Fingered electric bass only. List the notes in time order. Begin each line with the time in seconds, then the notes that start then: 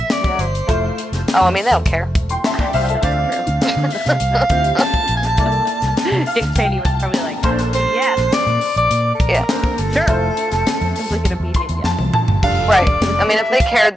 0.39 G1
0.69 F1
1.12 F1
1.42 F2
1.71 E2
1.86 F1
2.15 E1
2.74 C2
3.03 D2
3.48 D2
3.76 D3
4.06 C3
4.21 C2
4.50 D2
5.09 A#1
5.38 C2
5.83 C2
6.12 C3
6.41 D2
6.55 C2
6.85 C2
7.44 A#1
8.18 A#1
8.47 A#2
8.76 A#1
8.91 A#2
9.20 A#1
9.79 G1
10.08 F1
10.52 F1
10.81 F2
11.11 E2
11.25 F2
11.40 E2
11.69 E2
11.84 F2
11.99 C2
12.28 G1
12.43 F1
12.87 E1
13.01 F1